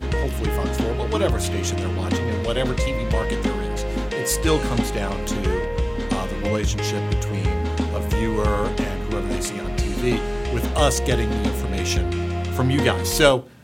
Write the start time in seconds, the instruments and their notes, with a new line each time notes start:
Already playing: analog synth bass C2, string machine G#3 F4 D#5, synth drone D#4, clean electric guitar G#4
0.11 clean electric guitar A#4, kick, ride
0.30 ride
0.44 clean electric guitar G#4, kick, ride
0.64 snare
0.78 snare, ride
1.11 analog synth bass F2, clean electric guitar F4, ride
1.29 kick
1.44 ride
1.64 ride
1.78 ride
2.11 clean electric guitar A#4, snare, ride
2.30 snare
2.44 analog synth bass F1, ride
2.64 snare
2.77 analog synth bass G#1, string machine G#3 F4 C5, clean electric guitar C5, kick, ride
3.11 clean electric guitar A#4, kick, ride
3.31 snare
3.44 clean electric guitar G#4, snare, ride
3.77 ride
3.96 snare
4.11 clean electric guitar A#4, ride
4.30 analog synth bass G#1
4.44 clean electric guitar G#4, kick, open hi-hat
4.64 snare
4.77 clean electric guitar G#4, snare, ride
5.11 analog synth bass D#1, ride
5.31 snare
5.44 string machine D#4, clean electric guitar A#4, kick, ride
5.64 ride
5.78 kick, ride
5.98 snare
6.11 snare, ride
6.45 analog synth bass G#2, clean electric guitar C5, ride
6.64 kick
6.78 clean electric guitar G#4, ride
6.98 ride
7.12 kick, ride
7.45 analog synth bass D#2, clean electric guitar G#4, kick, ride
7.64 snare
7.77 snare, ride
8.11 analog synth bass F1, synth drone F3 F4, string machine F4 D#5, clean electric guitar A#4, kick, ride
8.45 clean electric guitar G#4, kick, ride
8.64 snare
8.77 snare, ride
9.11 clean electric guitar F4, ride
9.31 snare
9.44 ride
9.63 analog synth bass F1
9.78 kick, open hi-hat
9.97 snare
10.11 clean electric guitar G#4, snare, ride
10.45 analog synth bass C2, ride
10.63 snare
10.77 clean electric guitar A#4, string machine F5, kick, ride
10.96 ride
11.11 clean electric guitar G#4, kick, ride
11.31 snare
11.44 snare, ride
11.78 analog synth bass F2, clean electric guitar F4, ride
11.96 kick
12.12 ride
12.30 ride
12.44 ride
12.78 clean electric guitar A#4, snare, ride
12.97 snare
13.11 analog synth bass F1, ride